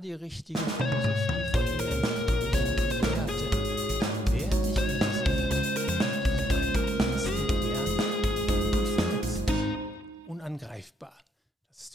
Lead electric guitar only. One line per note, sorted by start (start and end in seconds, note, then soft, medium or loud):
0.81 1.55 C#5 loud
1.55 1.80 C5 medium
1.80 2.50 A#4 medium
2.54 2.91 C#5 medium
2.91 2.96 C5 medium
3.04 3.11 A#4 medium
3.29 3.99 G#4 medium
4.78 5.26 C#5 loud
5.26 5.48 C5 loud
5.52 5.75 C5 medium
5.77 5.88 A#4 medium
5.89 6.01 C5 loud
6.02 6.38 C#5 medium
6.39 6.52 C#5 loud
6.52 6.76 C5 medium
6.76 7.27 A#4 medium
7.26 9.20 G#4 medium
9.49 9.71 D#4 medium